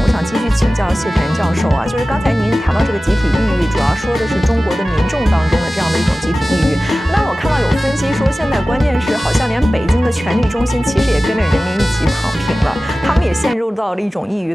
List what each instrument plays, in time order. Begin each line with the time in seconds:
Already playing: muted trumpet C#4
0.07 upright bass D2, nylon-string guitar B3, kick
0.22 clean electric guitar A4, high conga
0.35 nylon-string guitar D4, clean electric guitar B4, cross-stick, closed hi-hat, low agogo
0.48 upright bass A1, muted trumpet C#4, clean electric guitar C#5
0.62 nylon-string guitar B3, muted trumpet D4, clean electric guitar B4, kick, cross-stick, low agogo
0.77 clean electric guitar B4
0.89 upright bass D2, nylon-string guitar A3, muted trumpet E4, closed hi-hat, high conga, low conga
1.04 clean electric guitar A4
1.16 upright bass E2, nylon-string guitar B3, clean electric guitar B4, kick, cross-stick, low agogo
1.30 nylon-string guitar B3, clean electric guitar C#5
1.43 closed hi-hat, high conga
1.57 nylon-string guitar A3, cross-stick, low agogo
1.71 clean electric guitar A4, kick
1.85 upright bass B1, nylon-string guitar B3, clean electric guitar G#4
1.98 clean electric guitar A4, closed hi-hat, low conga, low agogo
2.11 nylon-string guitar G#3, clean electric guitar A4, high conga
2.25 upright bass A1, nylon-string guitar C#4, muted trumpet A4, kick
2.40 clean electric guitar A4, high conga
2.52 nylon-string guitar E4, clean electric guitar B4, cross-stick, closed hi-hat, low agogo
2.66 upright bass E2, muted trumpet B4, clean electric guitar C#5
2.79 nylon-string guitar C#4, clean electric guitar A4, kick, cross-stick, low agogo
2.93 clean electric guitar E4
3.06 upright bass A1, nylon-string guitar B3, muted trumpet B4, closed hi-hat, high conga, low conga
3.20 clean electric guitar G#4
3.34 nylon-string guitar C#4, clean electric guitar A4, kick, cross-stick, low agogo
3.48 nylon-string guitar C#4, clean electric guitar C#5
3.60 clean electric guitar B4, closed hi-hat, high conga
3.75 nylon-string guitar A3, muted trumpet A4, cross-stick, low agogo
3.88 clean electric guitar A4, kick
4.02 upright bass C#2, nylon-string guitar B3, clean electric guitar G#4
4.14 muted trumpet D4, muted clean electric guitar stroke, cross-stick, closed hi-hat, low conga, low agogo
4.30 nylon-string guitar C#4, clean electric guitar A4, high conga
4.43 upright bass D2, muted nylon-string guitar stroke, kick
4.57 clean electric guitar A4, high conga
4.71 nylon-string guitar D4, clean electric guitar B4, cross-stick, closed hi-hat, low agogo
4.85 upright bass A1, muted trumpet D4, clean electric guitar C#5
4.97 nylon-string guitar B3, muted trumpet F#4, clean electric guitar B4, kick, cross-stick, low agogo
5.13 clean electric guitar B4
5.26 upright bass D2, nylon-string guitar A3, muted trumpet G#4, closed hi-hat, high conga, low conga
5.39 clean electric guitar A4
5.52 upright bass E2, nylon-string guitar B3, clean electric guitar B4, kick, cross-stick, low agogo
5.68 nylon-string guitar B3
5.80 clean electric guitar B4, closed hi-hat, high conga
5.95 nylon-string guitar A3, cross-stick, low agogo
6.06 clean electric guitar A4, kick
6.22 upright bass C#2, nylon-string guitar B3, clean electric guitar G#4, high conga
6.34 clean electric guitar A4, closed hi-hat, low conga, low agogo
6.40 muted trumpet A4
6.49 nylon-string guitar C#4, clean electric guitar A4, high conga
6.62 upright bass A1, nylon-string guitar C#4, kick
6.75 clean electric guitar A4, high conga
6.89 nylon-string guitar E4, clean electric guitar B4, cross-stick, closed hi-hat, low agogo
6.93 muted trumpet A4
7.05 upright bass E2, clean electric guitar C#5
7.17 nylon-string guitar C#4, clean electric guitar A4, kick, cross-stick, low agogo
7.32 clean electric guitar A4
7.43 upright bass A1, nylon-string guitar B3, closed hi-hat, high conga, low conga
7.48 muted trumpet B4
7.58 clean electric guitar G#4
7.70 nylon-string guitar C#4, clean electric guitar A4, kick, cross-stick, low agogo
7.76 muted trumpet C#5
7.88 nylon-string guitar C#4
7.98 clean electric guitar B4, closed hi-hat, high conga
8.03 muted trumpet A4
8.12 cross-stick, low agogo
8.16 nylon-string guitar A3
8.26 clean electric guitar A4, muted trumpet A4, kick
8.41 upright bass F#1, nylon-string guitar B3, clean electric guitar G#4
8.52 clean electric guitar A4, cross-stick, closed hi-hat, low conga, low agogo
8.67 nylon-string guitar C#4, clean electric guitar A4, high conga
8.80 upright bass D2, nylon-string guitar B3, muted trumpet B4, kick
8.94 clean electric guitar A4, high conga
9.07 nylon-string guitar D4, muted clean electric guitar stroke, cross-stick, closed hi-hat, low agogo
9.20 upright bass A1, clean electric guitar C#5
9.33 nylon-string guitar B3, clean electric guitar B4, kick, cross-stick, low agogo
9.49 clean electric guitar B4
9.62 upright bass D2, nylon-string guitar A3, closed hi-hat, high conga, low conga
9.75 clean electric guitar A4
9.89 upright bass E2, nylon-string guitar B3, clean electric guitar B4, kick, cross-stick, low agogo
10.02 nylon-string guitar B3, clean electric guitar C#5
10.16 clean electric guitar B4, closed hi-hat, high conga
10.28 cross-stick, low agogo
10.33 nylon-string guitar A3
10.43 clean electric guitar A4, kick
10.56 upright bass B1, clean electric guitar G#4
10.61 nylon-string guitar B3
10.68 clean electric guitar A4, closed hi-hat, low conga, low agogo
10.84 nylon-string guitar C#4, clean electric guitar A4, high conga
10.97 upright bass A1, nylon-string guitar C#4, muted trumpet A4, kick
11.11 clean electric guitar A4, high conga
11.23 nylon-string guitar E4, clean electric guitar B4, cross-stick, closed hi-hat, low agogo
11.38 upright bass E2, muted trumpet B4, clean electric guitar C#5
11.51 nylon-string guitar C#4, clean electric guitar A4, kick, cross-stick, low agogo
11.66 clean electric guitar A4
11.79 upright bass A1, nylon-string guitar B3, muted trumpet B4, closed hi-hat, high conga, low conga
11.94 clean electric guitar G#4
12.06 nylon-string guitar C#4, muted trumpet A4, muted clean electric guitar stroke, kick, cross-stick, low agogo
12.22 clean electric guitar C#5
12.34 muted trumpet C#4, clean electric guitar B4, closed hi-hat, high conga
12.48 nylon-string guitar A3, cross-stick, low agogo
12.62 clean electric guitar A4, kick
12.75 upright bass C#2, nylon-string guitar B3, clean electric guitar G#4
12.89 muted trumpet E4, clean electric guitar A4, cross-stick, closed hi-hat, low conga, low agogo
13.03 nylon-string guitar C#4, clean electric guitar A4, high conga
13.16 upright bass D2, nylon-string guitar B3, muted trumpet G#4, kick
13.31 clean electric guitar A4, high conga
13.44 nylon-string guitar D4, muted trumpet F#4, clean electric guitar B4, cross-stick, closed hi-hat, low agogo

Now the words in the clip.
我想继续请教谢田教授啊，就是刚才您谈到这个集体抑郁，主要说的是中国的民众当中的这样的一种集体抑郁。但是我看到有分析说，现在关键是好像连北京的权力中心其实也跟着人民一起躺平了，他们也陷入到了一种抑郁。